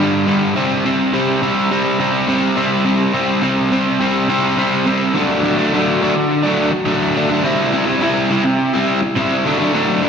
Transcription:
0.00 overdriven electric guitar G2 D3 G3
0.27 overdriven electric guitar G2 D3 G3
0.56 overdriven electric guitar C3 G3 C4
0.85 overdriven electric guitar C3 G3 C4
1.13 overdriven electric guitar C3 G3 C4
1.42 overdriven electric guitar C3 G3 C4
1.71 overdriven electric guitar C3 G3 C4
1.99 overdriven electric guitar C3 G3 C4
2.28 overdriven electric guitar C3 G3 C4
2.56 overdriven electric guitar C3 G3 C4
2.85 overdriven electric guitar C3 G3 C4
3.14 overdriven electric guitar C3 G3 C4
3.42 overdriven electric guitar C3 G3 C4
3.71 overdriven electric guitar C3 G3 C4
4.00 overdriven electric guitar C3 G3 C4
4.29 overdriven electric guitar C3 G3 C4
4.57 overdriven electric guitar C3 G3 C4
4.86 overdriven electric guitar C3 G3 C4
5.14 overdriven electric guitar D3 F#3 A3 D4
5.43 overdriven electric guitar D3 F#3 A3 D4
5.57 overdriven electric guitar F#3 A3 D4
5.72 overdriven electric guitar D3 F#3 A3 D4
6.01 overdriven electric guitar D3 F#3 A3 D4
6.16 muted overdriven electric guitar stroke
6.43 overdriven electric guitar F#3 A3 D4
6.72 muted overdriven electric guitar stroke
6.86 overdriven electric guitar D3 F#3 A3 D4
7.14 overdriven electric guitar D3 F#3 A3 D4
7.29 overdriven electric guitar F#3 A3 D4
7.43 overdriven electric guitar C3 G3 C4 E4
7.72 overdriven electric guitar C3 G3 C4 E4
7.86 overdriven electric guitar G3 C4 E4
8.01 overdriven electric guitar C3 G3 C4 E4
8.30 overdriven electric guitar C3 G3 C4 E4
8.45 muted overdriven electric guitar stroke
8.73 overdriven electric guitar G3 C4 E4
9.02 muted overdriven electric guitar stroke
9.16 overdriven electric guitar C3 G3 C4 E4
9.45 overdriven electric guitar D3 F#3 A3 D4
9.59 overdriven electric guitar F#3 A3 D4
9.74 overdriven electric guitar D3 F#3 A3 D4
10.02 overdriven electric guitar D3 F#3 A3 D4

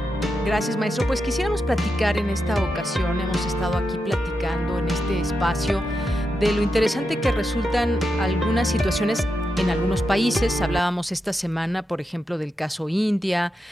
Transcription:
Already playing: sub bass A1, analog synth pad C3 D#3 G3 D4, clean electric guitar A#3 D4, hollow-body jazz guitar C5
0.22 clean electric guitar D#3, hollow-body jazz guitar A4, snare, closed hi-hat, tambourine
0.61 clean electric guitar A#3
1.00 sub bass A#1, analog synth pad D3 F3 F4, clean electric guitar D4, hollow-body jazz guitar A#4, kick, closed hi-hat
1.58 sub bass D2
1.78 clean electric guitar D4, snare, closed hi-hat, tambourine
2.17 clean electric guitar A3, hollow-body jazz guitar C5
2.56 clean electric guitar C4, hollow-body jazz guitar D5, kick, closed hi-hat
2.76 clean electric guitar D4
2.95 sub bass A1, clean electric guitar A3, hollow-body jazz guitar C5, kick
3.34 clean electric guitar F3, hollow-body jazz guitar A4, snare, closed hi-hat, tambourine
3.73 clean electric guitar A3, kick
4.12 sub bass A#1, analog synth pad C3 D#3 G3 D4, clean electric guitar D4, hollow-body jazz guitar A#4, kick, closed hi-hat
4.52 clean electric guitar A#3
4.70 sub bass A#1
4.90 clean electric guitar D4, snare, closed hi-hat, tambourine
5.29 sub bass A#1, clean electric guitar A#3
5.67 clean electric guitar D4, hollow-body jazz guitar D5, kick, closed hi-hat
6.07 sub bass A1, clean electric guitar A#3, kick
6.45 clean electric guitar D#3, snare, closed hi-hat, tambourine
6.85 clean electric guitar A#3, hollow-body jazz guitar A#4
7.23 sub bass A#1, analog synth pad D3 F3 D4 F4, clean electric guitar D4, hollow-body jazz guitar C5, kick, closed hi-hat
7.65 hollow-body jazz guitar A#4
7.82 sub bass D2
8.01 clean electric guitar D4, hollow-body jazz guitar A4, snare, closed hi-hat, tambourine
8.41 clean electric guitar A3, hollow-body jazz guitar C5
8.79 clean electric guitar D4, hollow-body jazz guitar D5, kick, closed hi-hat
9.19 sub bass A1, hollow-body jazz guitar D5, kick
9.57 clean electric guitar F3, hollow-body jazz guitar A#4, snare, closed hi-hat, tambourine
9.96 kick
10.35 sub bass A#1, analog synth pad F3, clean electric guitar D4, hollow-body jazz guitar A4, kick, closed hi-hat
10.74 clean electric guitar A3

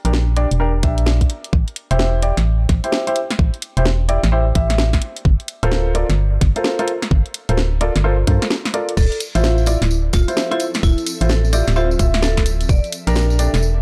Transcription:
0.05 fm bass A#1, grand piano D4 G4 A#4, closed hi-hat
0.13 snare
0.37 grand piano D4 G4 D5, closed hi-hat
0.51 fm bass E1, closed hi-hat
0.60 grand piano D4 G4 A#4
0.83 fm bass A#1, grand piano D4 G4 E5, kick, closed hi-hat
0.98 closed hi-hat
1.06 snare
1.21 kick, closed hi-hat
1.30 closed hi-hat
1.44 closed hi-hat
1.53 fm bass A1, kick
1.68 closed hi-hat
1.76 closed hi-hat
1.91 fm bass E1, grand piano E4 G4 C5, closed hi-hat
1.99 snare
2.22 grand piano E4 G4 D5, closed hi-hat
2.37 fm bass A1, snare, closed hi-hat
2.69 fm bass A1, kick, snare, closed hi-hat
2.84 grand piano E4 G4 C5, closed hi-hat
2.92 snare
3.07 grand piano E4 G4 C5, closed hi-hat
3.16 closed hi-hat
3.31 snare, closed hi-hat
3.39 fm bass A1, kick
3.54 closed hi-hat
3.62 closed hi-hat
3.77 fm bass E1, grand piano E4 G4 C5, closed hi-hat
3.86 snare
4.09 grand piano E4 G4 D5, closed hi-hat
4.23 fm bass A1, snare, closed hi-hat
4.32 grand piano E4 G4 C5
4.55 fm bass A1, grand piano E4 G4 E5, kick, closed hi-hat
4.70 snare, closed hi-hat
4.78 snare
4.93 kick, snare, closed hi-hat
5.02 closed hi-hat
5.16 closed hi-hat
5.25 fm bass G1, kick
5.40 closed hi-hat
5.48 closed hi-hat
5.63 fm bass D1, grand piano F4 A4 A#4 C5, closed hi-hat
5.72 snare
5.95 grand piano F4 A4 A#4 D5, closed hi-hat
6.09 fm bass G1, snare, closed hi-hat
6.41 fm bass G1, kick, snare, closed hi-hat
6.56 grand piano F4 A4 A#4 C5, closed hi-hat
6.64 snare
6.79 grand piano F4 A4 A#4 C5, closed hi-hat
6.88 closed hi-hat
7.02 snare, closed hi-hat
7.11 fm bass G1, kick
7.26 closed hi-hat
7.34 closed hi-hat
7.49 fm bass D1, grand piano F4 A4 A#4 C5, closed hi-hat
7.58 snare
7.81 grand piano F4 A4 A#4 D5, closed hi-hat
7.96 fm bass G1, snare, closed hi-hat
8.04 grand piano F4 A4 A#4 C5
8.27 fm bass G2, grand piano F4 A4 A#4 C5, kick, closed hi-hat
8.42 snare, closed hi-hat
8.50 snare
8.65 snare, closed hi-hat
8.74 grand piano F4 A4 A#4 D5, closed hi-hat
8.89 closed hi-hat
8.97 fm bass D1, ambient pad F3 C4 A4 E5, vibraphone A4, kick, crash, tambourine
9.12 closed hi-hat, tambourine
9.20 closed hi-hat, tambourine
9.35 fm bass A1, grand piano E4 F4 C5, vibraphone F4, closed hi-hat, tambourine
9.44 snare, tambourine
9.58 tambourine
9.66 vibraphone E4, grand piano E4 F4 D5, closed hi-hat, tambourine
9.82 fm bass D1, snare, closed hi-hat, tambourine
9.91 tambourine
10.13 fm bass D1, vibraphone F4, kick, snare, closed hi-hat, tambourine
10.28 grand piano E4 F4 C5, closed hi-hat, tambourine
10.37 snare, tambourine
10.51 vibraphone E4, grand piano E4 F4 C5, closed hi-hat
10.60 closed hi-hat, tambourine
10.74 snare, closed hi-hat, tambourine
10.83 fm bass D1, vibraphone E4, kick, tambourine
10.98 closed hi-hat, tambourine
11.07 closed hi-hat, tambourine
11.21 fm bass A1, grand piano E4 F4 C5, closed hi-hat, tambourine
11.29 vibraphone A4, snare, tambourine
11.44 tambourine
11.53 grand piano E4 F4 D5, vibraphone G4, closed hi-hat, tambourine
11.67 fm bass D1, snare, closed hi-hat, tambourine
11.76 grand piano E4 F4 C5, vibraphone F4, tambourine
11.91 tambourine
11.99 fm bass D1, grand piano E4 F4 E5, kick, closed hi-hat, tambourine
12.14 snare, closed hi-hat, tambourine
12.22 vibraphone A4, snare, tambourine
12.37 kick, snare, closed hi-hat
12.46 closed hi-hat, tambourine
12.61 closed hi-hat, tambourine
12.69 fm bass E1, ambient pad A#3 D4 G4, vibraphone D5, kick, tambourine
12.84 closed hi-hat, tambourine
12.92 closed hi-hat, tambourine
13.07 fm bass A#1, grand piano D4 G4 A#4, vibraphone A#4, closed hi-hat, tambourine
13.15 snare, tambourine
13.30 tambourine
13.39 grand piano D4 G4 D5, vibraphone A4, closed hi-hat, tambourine
13.54 fm bass E1, snare, closed hi-hat, tambourine
13.62 tambourine

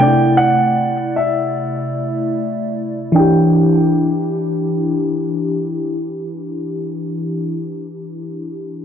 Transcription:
Already playing: grand piano G5
0.00 fm electric piano C3 A3 D4 D5
0.08 fm electric piano E4
0.37 grand piano F#5
1.16 grand piano E5
3.12 fm electric piano E3 D4, grand piano G5
3.17 fm electric piano E4 G4

